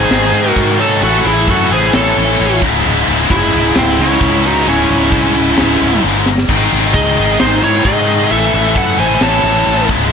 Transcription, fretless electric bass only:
0.10 0.32 G#1 medium
0.32 0.55 G#2 loud
0.56 1.01 G#2 medium
1.01 1.24 A1 loud
1.25 1.47 A1 medium
1.48 1.70 F#2 medium
1.71 1.93 A1 medium
1.94 2.16 A1 loud
2.17 2.39 A1 loud
2.40 2.61 A1 medium
2.62 2.84 C#1 loud
2.86 3.08 C#1 medium
3.08 3.30 C#1 loud
3.31 3.53 F#1 loud
3.54 3.76 C#1 medium
3.76 3.98 C#1 loud
3.99 4.21 C#2 loud
4.21 4.66 C#2 loud
4.68 4.89 C#1 loud
4.90 5.11 C#1 loud
5.12 5.34 C2 loud
5.36 5.58 C#1 medium
5.59 5.81 C#1 loud
5.81 6.03 C#1 medium
6.04 6.48 G1 loud
6.48 6.71 G#1 loud
6.72 6.94 G#1 loud
6.94 7.16 C#2 medium
7.18 7.40 G#1 medium
7.41 7.63 G#1 loud
7.63 7.84 G#2 medium
7.85 8.29 G#2 loud
8.31 8.53 A1 medium
8.54 8.75 A1 loud
8.76 8.98 F#2 medium
8.99 9.21 A1 medium
9.21 9.43 A1 loud
9.44 9.66 A1 loud
9.67 9.88 A1 loud
9.89 10.11 C#1 loud

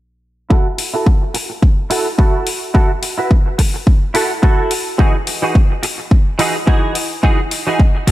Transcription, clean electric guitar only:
0.50 0.66 E4 medium
0.50 0.66 F#4 medium
0.50 0.67 A4 loud
0.78 muted clean electric guitar stroke soft
0.93 1.06 E4 medium
0.93 1.07 F#4 medium
0.93 1.07 A4 medium
1.22 muted clean electric guitar stroke soft
1.34 muted clean electric guitar stroke medium
1.50 muted clean electric guitar stroke soft
1.90 2.06 E4 loud
1.90 2.06 F#4 medium
1.90 2.07 A4 loud
2.18 2.46 E4 medium
2.18 2.47 F#4 medium
2.18 2.47 A4 medium
2.74 2.90 E4 loud
2.74 2.90 F#4 medium
2.74 2.91 A4 loud
3.02 muted clean electric guitar stroke soft
3.18 3.31 E4 medium
3.18 3.31 F#4 medium
3.18 3.31 B4 medium
3.46 muted clean electric guitar stroke soft
3.58 muted clean electric guitar stroke medium
3.74 muted clean electric guitar stroke soft
4.14 4.30 E4 loud
4.14 4.31 F#4 medium
4.14 4.31 A4 loud
4.42 4.71 E4 medium
4.42 4.71 F#4 medium
4.42 4.72 A4 medium
4.98 5.14 E3 loud
4.98 5.15 D#4 medium
4.98 5.15 F#4 medium
4.98 5.15 G#4 loud
5.27 muted clean electric guitar stroke soft
5.42 5.55 E3 medium
5.42 5.55 D#4 medium
5.42 5.56 F#4 medium
5.42 5.56 G#4 medium
5.70 muted clean electric guitar stroke soft
5.83 muted clean electric guitar stroke medium
5.98 muted clean electric guitar stroke soft
6.39 6.55 E3 loud
6.39 6.55 D#4 medium
6.39 6.55 F#4 medium
6.39 6.56 G#4 loud
6.67 6.95 E3 medium
6.67 6.95 D#4 medium
6.67 6.96 F#4 medium
6.67 6.96 G#4 medium
7.23 7.39 E3 loud
7.23 7.39 D#4 medium
7.23 7.39 F#4 medium
7.23 7.40 G#4 loud
7.51 muted clean electric guitar stroke soft
7.67 7.79 E3 medium
7.67 7.80 D#4 medium
7.67 7.80 F#4 medium
7.67 7.80 G#4 medium
7.95 muted clean electric guitar stroke soft
8.07 muted clean electric guitar stroke medium

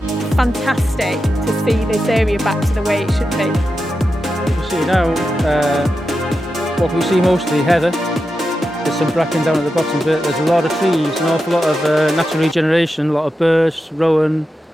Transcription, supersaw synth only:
0.08 0.23 D#4 medium
0.08 0.23 G#4 medium
0.08 0.23 D#5 medium
0.31 0.46 D#4 medium
0.31 0.46 G#4 medium
0.31 0.46 D#5 loud
0.55 0.74 D#4 medium
0.55 0.74 G#4 medium
0.55 0.74 C5 loud
0.78 0.97 D#4 medium
0.78 0.97 G#4 medium
0.78 0.97 C5 loud
1.01 1.16 D#4 loud
1.01 1.16 G#4 medium
1.01 1.16 A#4 loud
1.24 1.43 D#4 medium
1.24 1.43 G#4 medium
1.24 1.43 F5 loud
1.47 1.67 D#4 medium
1.47 1.67 G#4 medium
1.47 1.67 C5 medium
1.70 1.90 D#4 medium
1.70 1.90 G#4 medium
1.70 1.90 C5 loud
1.93 2.08 D#4 medium
1.93 2.08 G#4 medium
1.93 2.08 D#5 medium
2.16 2.31 D#4 medium
2.16 2.31 G#4 medium
2.16 2.31 D#5 loud
2.39 2.59 D#4 medium
2.39 2.59 G#4 medium
2.39 2.59 C5 loud
2.62 2.82 D#4 medium
2.62 2.82 G#4 medium
2.62 2.82 C5 loud
2.85 3.00 D#4 loud
2.85 3.00 G#4 medium
2.85 3.00 A#4 loud
3.08 3.28 D#4 medium
3.08 3.28 G#4 medium
3.08 3.28 F5 medium
3.31 3.51 D#4 medium
3.31 3.51 G#4 medium
3.31 3.51 C5 medium
3.55 3.74 F4 medium
3.55 3.74 G#4 medium
3.55 3.74 C5 loud
3.78 3.93 F4 medium
3.78 3.93 G#4 medium
3.78 3.93 D5 medium
4.01 4.16 F4 medium
4.01 4.16 G#4 medium
4.01 4.16 D5 loud
4.24 4.43 F4 medium
4.24 4.43 G#4 medium
4.24 4.43 C5 loud
4.47 4.66 F4 medium
4.47 4.66 G#4 medium
4.47 4.66 C5 loud
4.70 4.85 F4 loud
4.70 4.85 G#4 medium
4.70 4.85 A#4 loud
4.93 5.13 F4 medium
4.93 5.13 G#4 medium
4.93 5.13 D#5 loud
5.16 5.36 F4 medium
5.16 5.36 G#4 medium
5.16 5.36 C5 medium
5.39 5.59 F4 medium
5.39 5.59 G#4 medium
5.39 5.59 C5 loud
5.62 5.77 F4 medium
5.62 5.77 G#4 medium
5.62 5.77 D5 medium
5.85 6.00 F4 medium
5.85 6.00 G#4 medium
5.85 6.00 D5 loud
6.08 6.28 F4 medium
6.08 6.28 G#4 medium
6.08 6.28 C5 loud
6.31 6.51 F4 medium
6.31 6.51 G#4 medium
6.31 6.51 C5 loud
6.54 6.74 F4 medium
6.54 6.74 G#4 medium
6.54 6.74 D5 loud
6.78 6.97 F4 loud
6.78 6.97 G#4 medium
6.78 6.97 D5 loud
7.01 7.16 F4 medium
7.01 7.16 G#4 medium
7.01 7.16 A#4 medium
7.24 7.43 F4 medium
7.24 7.43 A#4 medium
7.24 7.43 D5 loud
7.47 7.62 F4 medium
7.47 7.62 A#4 medium
7.47 7.62 F5 medium
7.70 7.85 F4 medium
7.70 7.85 A#4 medium
7.70 7.85 F5 loud
7.93 8.13 F4 medium
7.93 8.13 A#4 medium
7.93 8.13 D5 loud
8.16 8.36 F4 medium
8.16 8.36 A#4 medium
8.16 8.36 D5 loud
8.39 8.54 F4 loud
8.39 8.54 A#4 medium
8.39 8.54 C5 loud
8.62 8.82 F4 medium
8.62 8.82 A#4 medium
8.62 8.82 G5 loud
8.85 9.05 F4 medium
8.85 9.05 A#4 medium
8.85 9.05 D5 medium
9.08 9.28 F4 medium
9.08 9.28 A#4 medium
9.08 9.28 D5 loud
9.31 9.46 F4 medium
9.31 9.46 A#4 medium
9.31 9.46 F5 medium
9.54 9.69 F4 medium
9.54 9.69 A#4 medium
9.54 9.70 F5 loud
9.77 9.97 F4 medium
9.77 9.97 A#4 medium
9.77 9.97 D5 loud
10.01 10.20 F4 medium
10.01 10.20 A#4 medium
10.01 10.20 D5 loud
10.24 10.39 F4 loud
10.24 10.39 A#4 medium
10.24 10.39 C5 loud
10.47 10.66 F4 medium
10.47 10.66 A#4 medium
10.47 10.66 G5 medium
10.70 10.90 F4 medium
10.70 10.90 A#4 medium
10.70 10.90 D5 medium
10.93 11.13 G4 medium
10.93 11.13 C5 medium
10.93 11.13 D#5 loud
11.16 11.31 G4 medium
11.16 11.31 C5 medium
11.16 11.31 F5 medium
11.39 11.54 G4 medium
11.39 11.54 C5 medium
11.39 11.54 F5 loud
11.62 11.82 G4 medium
11.62 11.82 C5 medium
11.62 11.82 D#5 loud
11.85 12.05 G4 medium
11.85 12.05 C5 medium
11.85 12.05 D#5 loud
12.08 12.23 G4 loud
12.08 12.23 C5 medium
12.08 12.23 D5 loud
12.32 12.51 G4 medium
12.32 12.51 C5 medium
12.32 12.51 G5 loud

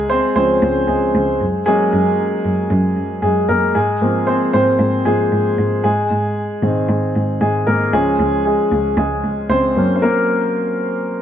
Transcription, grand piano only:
0.00 0.37 G#3 medium
0.00 0.11 G#4 medium
0.10 0.35 C4 medium
0.10 0.34 C5 medium
0.36 1.11 F3 soft
0.36 0.88 G#3 soft
0.36 0.86 C4 medium
0.36 1.11 C#4 medium
0.36 0.90 C5 medium
0.87 1.63 G#3 medium
0.87 1.64 G#4 medium
1.66 2.03 F#3 medium
1.66 3.20 G#3 medium
1.66 2.03 A#3 soft
1.66 2.03 C#4 soft
1.66 3.21 G#4 medium
3.22 3.48 G#3 medium
3.22 3.47 G#4 medium
3.49 3.74 A#3 medium
3.49 3.76 A#4 medium
3.75 4.25 G#3 medium
3.75 4.29 G#4 medium
4.02 4.38 F3 soft
4.02 4.38 A#3 soft
4.02 4.27 C4 soft
4.27 4.53 C4 medium
4.27 4.52 C5 medium
4.53 5.03 C4 medium
4.53 5.08 C5 medium
5.05 5.30 F3 soft
5.05 5.81 G#3 soft
5.05 5.30 A#3 soft
5.05 5.30 C4 soft
5.05 5.80 G#4 medium
5.84 6.61 G#3 medium
5.84 7.39 G#4 medium
6.62 6.98 D#3 soft
6.62 6.99 G#3 soft
6.62 6.99 C4 medium
7.41 7.66 G#3 medium
7.41 7.68 G#4 medium
7.67 7.74 A#3 medium
7.67 7.73 A#4 medium
7.93 9.72 F3 soft
7.93 8.43 G#3 medium
7.93 9.73 C#4 medium
7.93 8.44 G#4 medium
8.45 8.95 G#3 medium
8.45 8.94 G#4 medium
8.97 9.47 G#3 medium
8.97 9.51 G#4 medium
9.50 9.94 C4 medium
9.50 9.94 C5 medium
9.76 10.51 F#3 soft
9.76 10.02 A#3 soft
9.76 10.51 C#4 medium
9.96 10.02 C5 medium
10.02 11.21 A#3 medium
10.02 11.21 A#4 medium

